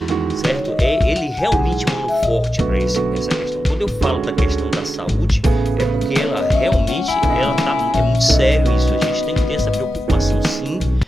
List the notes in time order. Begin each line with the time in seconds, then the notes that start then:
Already playing: E2
0.08 D#3 E3 G#3 F#4, snare, closed hi-hat
0.30 closed hi-hat
0.44 C#5, snare, closed hi-hat
0.65 D#5, closed hi-hat
0.79 E5, kick, closed hi-hat
1.01 C#2, kick, closed hi-hat
1.16 F#5, closed hi-hat
1.37 G#5, muted upright bass stroke, closed hi-hat
1.51 B1 E3 G#3 D#4 G4 F#5, kick, closed hi-hat
1.59 G#4
1.72 closed hi-hat
1.86 G#5, snare, closed hi-hat
2.08 E5, closed hi-hat
2.21 A#1 D#5, closed hi-hat
2.44 closed hi-hat
2.57 B1 D3 A3 B3 F#4 B4, kick, closed hi-hat
2.81 closed hi-hat
2.94 D3 A3 B3 F#4, closed hi-hat
3.16 closed hi-hat
3.31 snare, closed hi-hat
3.52 closed hi-hat
3.65 kick, snare, closed hi-hat
3.87 A1, closed hi-hat
4.01 E2 D3 G#3 C#4 F#4, closed hi-hat
4.22 muted upright bass stroke, closed hi-hat
4.37 D2 D3 G#3 C#4 F#4, kick, closed hi-hat
4.58 closed hi-hat
4.73 snare, closed hi-hat
4.94 closed hi-hat
5.08 G#1, closed hi-hat
5.29 kick, closed hi-hat
5.43 A1 C#3 A3 B3 G#4, kick, closed hi-hat, shaker
5.66 closed hi-hat, shaker
5.78 C#3 A3 B3 B4, snare, closed hi-hat, shaker
6.01 closed hi-hat, high conga, shaker
6.15 A3 C#5, snare, closed hi-hat, shaker
6.37 B3 D#5, closed hi-hat, shaker
6.50 C#4 E5, kick, closed hi-hat, high conga, low conga, shaker
6.72 F#1, kick, closed hi-hat, shaker
6.87 C#4 F#5, closed hi-hat, high conga, shaker
7.08 E4 G#5, muted upright bass stroke, closed hi-hat, shaker
7.22 E1 C#3 A3 B3 D4, kick, closed hi-hat, low conga, shaker
7.30 D#5
7.43 closed hi-hat, high conga, shaker
7.58 snare, closed hi-hat, shaker
7.79 closed hi-hat, shaker
7.94 A#1 C#4 E5, closed hi-hat, low conga, shaker
8.15 closed hi-hat, shaker
8.28 B1 D#3 B3 C#4 A4 D#5, kick, closed hi-hat, shaker
8.52 closed hi-hat, shaker
8.65 D#3 B3 C#4 F#4, closed hi-hat, shaker
8.88 closed hi-hat, high conga, shaker
9.01 snare, closed hi-hat, shaker
9.23 closed hi-hat, shaker
9.36 kick, snare, closed hi-hat, high conga, low conga, shaker
9.59 G#1, closed hi-hat, shaker
9.74 closed hi-hat, high conga, shaker
9.94 muted upright bass stroke, closed hi-hat, shaker
10.08 F#1 D#3 B3 C#4 G#4, kick, closed hi-hat, low conga, shaker
10.30 closed hi-hat, high conga, shaker
10.44 snare, closed hi-hat, shaker
10.66 closed hi-hat, shaker
10.80 B1, closed hi-hat, low conga, shaker